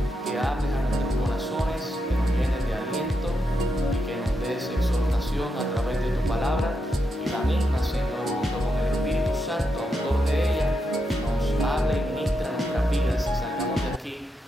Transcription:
Already playing: synth keys G#3 C#4 D#4 F#4 A#4, analog synth pad D#4 F#4 A#4
0.25 synth keys G#3 C#4 D#4 F#4 A#4, shaker
0.43 kick, shaker
0.59 analog synth bass F#1, shaker
0.91 synth keys G#3 C#4 D#4 F#4 A#4, shaker
1.10 analog synth bass F#1, shaker
1.23 synth keys F#3 C#4 D#4 F4, analog synth pad D#4 A#4 C#5, kick, shaker
1.28 synth keys A#4
1.59 analog synth bass D#1, kick, shaker
1.77 shaker
1.93 shaker
2.10 analog synth bass A#1
2.27 shaker
2.43 kick, shaker
2.60 analog synth bass D#1, shaker
2.92 synth keys F#3 C#4 D#4 F4 A#4, shaker
3.10 kick, shaker
3.26 analog synth bass D#1, shaker
3.58 synth keys F#3 C#4 D#4 F4 A#4, shaker
3.77 analog synth bass D#1, shaker
3.90 synth keys F#3 C#4 D#4 F4, kick, shaker
3.95 synth keys A#4
4.26 analog synth bass D#1, kick, shaker
4.44 shaker
4.60 shaker
4.76 analog synth bass A#1
4.93 shaker
5.10 kick, shaker
5.26 analog synth bass D#1, shaker
5.58 synth keys F#3 C#4 D#4 F4 A#4, shaker
5.77 kick, shaker
5.93 analog synth bass D#1, shaker
6.25 synth keys F#3 C#4 D#4 F4 A#4, kick, shaker
6.43 analog synth bass A#1, shaker
6.57 synth keys G#3 C#4 D#4 F#4, analog synth pad F#4, kick, shaker
6.62 synth keys A#4
6.93 analog synth bass F#1, kick, shaker
7.11 shaker
7.26 snare, shaker
7.44 analog synth bass C#2
7.61 shaker
7.77 kick, shaker
7.93 analog synth bass F#1, vibraphone C#5, shaker
8.20 vibraphone G#5
8.25 synth keys G#3 C#4 D#4 F#4 A#4, vibraphone F#5, shaker
8.43 kick, snare, shaker
8.60 analog synth bass F#1, vibraphone D#5, shaker
8.92 synth keys G#3 C#4 D#4 F#4 A#4, vibraphone D#5, shaker
9.10 analog synth bass F#1, shaker
9.24 synth keys G#3 C#4 D#4 F#4, analog synth pad G#4, vibraphone C#5, kick, shaker
9.29 synth keys A#4
9.59 analog synth bass F#1, kick, shaker
9.78 vibraphone C#5, shaker
9.93 snare, shaker
10.10 analog synth bass C#2
10.27 vibraphone D#5, shaker
10.44 shaker
10.59 analog synth bass F#1, vibraphone D#5, shaker
10.92 synth keys G#3 C#4 D#4 F#4 A#4, vibraphone C#5, shaker
11.10 kick, snare, shaker
11.26 analog synth bass F#1, shaker
11.58 synth keys G#3 C#4 D#4 F#4 A#4, vibraphone D#5, shaker
11.77 analog synth bass F#1, shaker
11.91 synth keys F#3 C#4 D#4 F4, analog synth pad C#5, kick, shaker
11.96 synth keys A#4
12.26 analog synth bass D#1, kick, shaker
12.44 shaker
12.59 snare, shaker
12.77 analog synth bass A#1
12.93 shaker
13.10 kick, shaker
13.26 analog synth bass D#1, vibraphone G#5, shaker
13.58 synth keys F#3 C#4 D#4 F4 A#4, shaker
13.76 kick, snare, shaker
13.93 analog synth bass D#1, vibraphone F#5, shaker

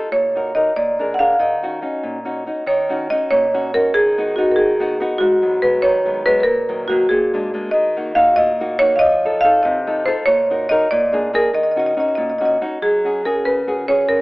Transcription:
0.12 nylon-string guitar A#2, marimba C#5
0.35 nylon-string guitar D#4 F#4 A#4
0.55 nylon-string guitar D#4 F#4 A#4, marimba D#5
0.76 nylon-string guitar A#2, marimba D5
0.99 nylon-string guitar D4 G#4 A#4
1.14 marimba F#5
1.19 nylon-string guitar D4 G#4 A#4, marimba F5
1.33 marimba F5
1.39 nylon-string guitar D#3, marimba D#5
1.63 nylon-string guitar C#4 D#4 F#4
1.82 nylon-string guitar C#4 D#4 F#4
2.03 nylon-string guitar A#2
2.25 nylon-string guitar C#4 D#4 F#4
2.46 nylon-string guitar C#4 D#4 F#4
2.66 nylon-string guitar D#3, marimba C#5
2.89 nylon-string guitar C#4 D#4 F#4
3.10 nylon-string guitar C#4 D#4 F#4, marimba D#5
3.31 nylon-string guitar A#2, marimba C#5
3.54 nylon-string guitar C#4 D#4 F#4
3.74 nylon-string guitar C#4 D#4 F#4, marimba A#4
3.94 nylon-string guitar D#3, marimba G#4
4.18 nylon-string guitar B3 D#4 F#4
4.36 nylon-string guitar B3 D#4 F#4, marimba F#4
4.51 marimba A#4
4.56 nylon-string guitar D#3, marimba G#4
4.80 nylon-string guitar B3 D#4 F#4
5.00 nylon-string guitar B3 D#4 F#4
5.18 nylon-string guitar G#2, marimba F#4
5.42 nylon-string guitar F#3 G#3 B3
5.62 nylon-string guitar F#3 G#3 B3, marimba B4
5.82 nylon-string guitar D#3, marimba C#5
6.05 nylon-string guitar F#3 G#3 B3
6.25 nylon-string guitar F#3 G#3 B3, marimba B4
6.40 marimba A#4 B4
6.45 nylon-string guitar A#2
6.69 nylon-string guitar D#3 F#3 A#3
6.88 nylon-string guitar D#3 F#3 A#3, marimba F#4
7.09 nylon-string guitar A#2, marimba G#4
7.34 nylon-string guitar G#3 A#3 D4
7.54 nylon-string guitar G#3 A#3 D4
7.71 nylon-string guitar D#3, marimba D#5
7.97 nylon-string guitar A#3 D#4 F#4
8.15 nylon-string guitar A#3 D#4 F#4, marimba F5
8.36 nylon-string guitar A#2, marimba D#5
8.60 nylon-string guitar A#3 D#4 F#4
8.79 nylon-string guitar A#3 D#4 F#4, marimba C#5
8.96 marimba D#5 F5
9.01 nylon-string guitar F3
9.25 nylon-string guitar D#4 F4 A4
9.41 nylon-string guitar D#4, marimba F5
9.45 nylon-string guitar F4 A4
9.63 nylon-string guitar C3, marimba D#5
9.87 nylon-string guitar D#4 F4 A4
10.06 nylon-string guitar D#4 F4 A4, marimba C5
10.26 nylon-string guitar A#2, marimba C#5
10.50 nylon-string guitar D#4 F#4 A#4
10.69 nylon-string guitar D#4 F#4 A#4, marimba D#5
10.91 nylon-string guitar A#2, marimba D5
11.13 nylon-string guitar A#3 D4 G#4
11.33 nylon-string guitar A#3 D4 G#4, marimba A#4
11.53 nylon-string guitar D#3, marimba D#5
11.63 marimba D#5
11.71 marimba D#5
11.76 nylon-string guitar C#4 D#4 F#4, marimba D#5
11.86 marimba D#5
11.95 nylon-string guitar C#4 D#4 F#4, marimba D#5
12.00 marimba D#5
12.08 marimba D#5
12.15 nylon-string guitar A#2, marimba D#5
12.22 marimba D#5
12.30 marimba D#5
12.38 nylon-string guitar C#4 D#4 F#4, marimba D#5
12.45 marimba D#5
12.61 nylon-string guitar C#4 D#4 F#4
12.82 nylon-string guitar F#3, marimba G#4
13.04 nylon-string guitar C#4 F#4 G#4
13.25 nylon-string guitar C#4 F#4 G#4, marimba A#4
13.45 nylon-string guitar C#3, marimba B4
13.67 nylon-string guitar C#4 F#4 G#4
13.88 nylon-string guitar C#4 F#4 G#4, marimba C#5
14.08 nylon-string guitar C#3, marimba A#4

